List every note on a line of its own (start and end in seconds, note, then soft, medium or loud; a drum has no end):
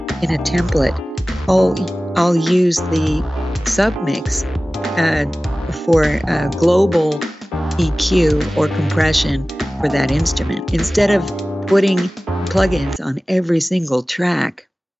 0.00 0.12 A#3 medium
0.00 0.12 D4 medium
0.00 0.12 D#4 medium
0.00 0.12 G4 medium
0.09 0.26 C2 medium
0.09 snare loud
0.09 closed hi-hat medium
0.28 0.55 C2 medium
0.39 0.59 A#3 medium
0.39 0.59 D4 medium
0.39 0.59 D#4 medium
0.39 0.59 G4 loud
0.58 0.67 A#1 loud
0.58 closed hi-hat medium
0.68 0.97 D2 medium
0.68 0.89 C4 medium
0.68 0.89 D4 medium
0.68 0.89 F4 medium
0.68 0.89 G#4 loud
0.68 kick loud
0.68 closed hi-hat medium
0.98 1.19 C4 medium
0.98 1.19 D4 medium
0.98 1.19 F4 medium
0.98 1.19 G#4 medium
1.18 kick loud
1.18 closed hi-hat medium
1.28 1.44 D2 medium
1.28 snare loud
1.28 closed hi-hat medium
1.47 1.74 C2 loud
1.58 2.32 C4 medium
1.58 2.32 D4 medium
1.58 2.32 F4 medium
1.58 2.32 G#4 loud
1.77 2.16 G2 medium
1.77 closed hi-hat medium
1.88 closed hi-hat medium
2.18 snare medium
2.36 2.50 C4 medium
2.36 2.50 D4 medium
2.36 2.50 F4 medium
2.36 2.50 G#4 medium
2.47 snare loud
2.47 closed hi-hat medium
2.77 3.05 F2 medium
2.77 2.97 C4 medium
2.77 2.97 D4 medium
2.77 2.97 F4 medium
2.77 2.97 G#4 loud
2.96 closed hi-hat medium
3.06 3.64 C2 loud
3.06 3.27 C4 medium
3.06 3.27 D4 medium
3.06 3.27 F4 medium
3.06 3.27 G#4 medium
3.06 kick loud
3.06 closed hi-hat medium
3.36 3.57 C4 medium
3.36 3.57 D4 medium
3.36 3.56 F4 medium
3.36 3.57 G#4 medium
3.55 kick loud
3.55 closed hi-hat medium
3.67 3.94 G#1 medium
3.67 snare loud
3.67 closed hi-hat medium
3.96 4.70 C4 medium
3.96 4.70 D4 medium
3.96 4.70 F4 medium
3.96 4.69 G#4 loud
4.15 closed hi-hat medium
4.25 4.53 C2 medium
4.25 kick loud
4.25 closed hi-hat medium
4.55 4.71 D2 medium
4.55 kick medium
4.74 5.13 G2 loud
4.74 4.83 C4 medium
4.74 4.83 D4 medium
4.74 4.83 F4 medium
4.74 4.83 G#4 loud
4.74 closed hi-hat medium
4.85 5.05 C4 loud
4.85 5.05 D4 medium
4.85 5.05 F4 medium
4.85 5.05 G#4 loud
4.85 snare loud
4.85 closed hi-hat medium
5.15 5.43 D2 medium
5.33 closed hi-hat medium
5.44 5.72 C2 medium
5.44 5.65 A#3 medium
5.44 5.65 D4 medium
5.44 5.65 D#4 medium
5.44 5.65 G4 medium
5.44 kick loud
5.44 closed hi-hat soft
5.74 5.94 A#3 medium
5.74 5.94 D4 medium
5.74 5.94 D#4 medium
5.74 5.94 G4 medium
5.93 kick loud
5.93 closed hi-hat medium
6.04 6.20 C2 medium
6.04 snare loud
6.04 closed hi-hat medium
6.23 6.49 A#1 loud
6.33 7.07 A#3 loud
6.33 7.07 D4 medium
6.33 7.07 D#4 medium
6.33 7.07 G4 loud
6.52 6.91 F2 medium
6.52 closed hi-hat medium
6.63 closed hi-hat medium
6.93 snare medium
7.11 7.25 A#3 medium
7.11 7.25 D4 medium
7.11 7.25 D#4 medium
7.11 7.25 G4 medium
7.11 closed hi-hat medium
7.22 snare loud
7.22 closed hi-hat soft
7.41 snare medium
7.52 7.80 D#2 loud
7.52 7.72 A#3 medium
7.52 7.72 D4 medium
7.52 7.72 D#4 medium
7.52 7.72 G4 loud
7.71 closed hi-hat medium
7.82 8.40 A#1 medium
7.82 8.02 A#3 medium
7.82 8.02 D4 medium
7.82 8.02 D#4 medium
7.82 8.02 G4 medium
7.82 kick loud
7.82 closed hi-hat soft
8.11 8.32 A#3 medium
8.11 8.32 D4 medium
8.11 8.32 D#4 medium
8.11 8.32 G4 medium
8.30 kick loud
8.30 closed hi-hat medium
8.41 8.69 G2 medium
8.41 snare loud
8.41 closed hi-hat soft
8.70 9.29 G2 loud
8.70 9.45 A#3 loud
8.70 9.45 D4 medium
8.70 9.45 D#4 medium
8.70 9.45 G4 loud
8.90 closed hi-hat medium
9.01 kick medium
9.01 closed hi-hat medium
9.30 kick medium
9.49 9.62 A#3 medium
9.49 9.62 D4 medium
9.49 9.62 D#4 medium
9.49 9.62 G4 medium
9.49 closed hi-hat medium
9.60 9.76 C2 loud
9.60 snare loud
9.60 closed hi-hat soft
9.79 10.06 C2 loud
9.90 10.10 A#3 medium
9.90 10.10 D4 medium
9.90 10.10 D#4 medium
9.90 10.10 G4 loud
9.90 snare soft
10.09 10.18 A#1 loud
10.09 closed hi-hat medium
10.19 10.47 D2 medium
10.19 10.40 C4 medium
10.19 10.40 D4 medium
10.19 10.40 F4 medium
10.19 10.40 G#4 loud
10.19 kick loud
10.19 closed hi-hat medium
10.49 10.69 C4 medium
10.49 10.69 D4 medium
10.49 10.69 F4 medium
10.49 10.69 G#4 medium
10.68 kick loud
10.68 closed hi-hat medium
10.79 10.95 D2 loud
10.79 snare loud
10.79 closed hi-hat medium
10.98 11.25 C2 loud
11.08 11.82 C4 medium
11.08 11.82 D4 medium
11.08 11.82 F4 medium
11.08 11.82 G#4 loud
11.28 11.67 G2 loud
11.28 closed hi-hat medium
11.39 closed hi-hat medium
11.69 snare medium
11.87 12.00 C4 medium
11.87 12.00 D4 medium
11.87 12.00 F4 medium
11.87 12.00 G#4 medium
11.87 closed hi-hat medium
11.98 snare loud
11.98 closed hi-hat medium
12.17 snare medium
12.27 12.55 F2 medium
12.27 12.48 C4 loud
12.27 12.48 D4 medium
12.27 12.48 F4 medium
12.27 12.48 G#4 loud
12.47 closed hi-hat medium
12.57 12.96 C2 medium
12.57 12.77 C4 medium
12.57 12.77 D4 medium
12.57 12.77 F4 medium
12.57 12.77 G#4 loud
12.57 kick loud
12.57 closed hi-hat medium
12.87 12.96 C4 medium
12.87 12.96 D4 medium
12.87 12.96 F4 medium
12.87 12.96 G#4 medium